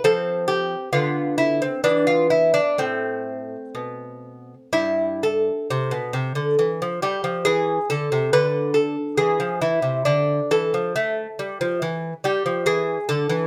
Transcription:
<<
  \new Staff \with { instrumentName = "Lute" } { \time 3/4 \key a \minor \tempo 4 = 68 a'8 g'8 f'8 e'16 c'16 d'16 f'16 e'16 d'16 | c'2 e'8 a'8~ | a'4. g'8 gis'8 a'8 | b'8 a'8 gis'8 e'8 d'8 a'8~ |
a'4. g'8 gis'8 a'8 | }
  \new Staff \with { instrumentName = "Lute" } { \clef bass \time 3/4 \key a \minor << { c'4 b4 b4 | a2. | r2. | r2. |
r2. | } \\ { f4 d4 e4 | a,4 b,4 g,4 | c16 b,16 c16 d16 e16 f16 g16 f16 e8 d16 c16 | d4 e16 f16 e16 c16 d8 e16 f16 |
a8 g16 f16 e8 g16 f16 e8 d16 e16 | } >> }
>>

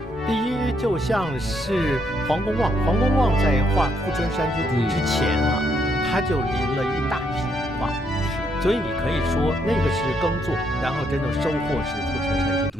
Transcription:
<<
  \new Staff \with { instrumentName = "Pipe organ" } { \time 4/4 \key d \major \tempo 4 = 76 << { a'2 b'4 cis''8 d''8 | e''8 g''8 fis''8 e''8 fis''2 | g''8 fis''16 e''16 fis''16 g''8 a''16 b''8 b'8 cis''16 d''8 e''16 | cis''4 cis''4 d''16 e''16 fis''16 g''4~ g''16 | } \\ { fis'8 a'16 g'16 a'16 b'8 cis''16 d''8 d'8 e'16 fis'8 g'16 | a'8 b'8 cis''16 a'8 g'16 fis'16 e'8 d'16 fis'4 | g'4 d'4 e'2 | a'4 fis'8 e'8 d'4 cis'4 | } >> }
  \new Staff \with { instrumentName = "Pipe organ" } { \clef bass \time 4/4 \key d \major <d, d>8 <cis, cis>8 <b,, b,>8 <a,, a,>8 <g,, g,>8 <b,, b,>16 <a,, a,>16 <g,, g,>4~ | <g,, g,>4 <a,, a,>8 <e, e>8 <d, d>4 <cis, cis>16 <b,, b,>16 <a,, a,>16 <g,, g,>16 | <b,, b,>8 <cis, cis>8 <b,, b,>8 <a,, a,>8 <g,, g,>8 <fis,, fis,>8 <e,, e,>4 | <fis,, fis,>8 <a,, a,>16 <g,, g,>16 <a,, a,>16 <b,, b,>8 <cis, cis>16 <d, d>8 <d,, d,>8 <e,, e,>16 <fis,, fis,>8 <g,, g,>16 | }
>>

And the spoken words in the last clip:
第一，就像是黄公望，黄公望在画《富春山居图》之前，哈，他就临了一大批古画，是，所以你可以说那个是耕作，然后真正收获是《富春山居图》。